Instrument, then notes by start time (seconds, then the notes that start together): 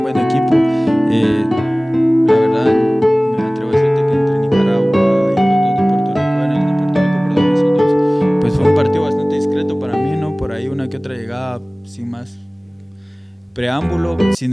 nylon-string guitar
Already playing: C3 C4 G4
0.15 A3 E4 F#4
0.51 A3 E4
0.87 A3 D4
1.22 A3 E4
1.51 F#4
1.57 C3 E4
1.94 C4
2.28 A3 E4 A4
2.65 A3 E4 G4
3.02 A3 A4
3.38 A3 E4
3.73 C#3 A4
4.13 C#4
4.51 G3 E4 B4
4.93 G3 E4 C#5
5.37 G3 F#5
5.78 G3 E4
6.15 D3 E5
6.55 F#3
6.95 F#3 D4 D5
7.36 F#3 D4 B4
7.78 D4 A4
8.21 F#3 D4
8.59 G2 B3 D4
8.65 A4
9.93 G4
13.81 E2
14.19 G3 B4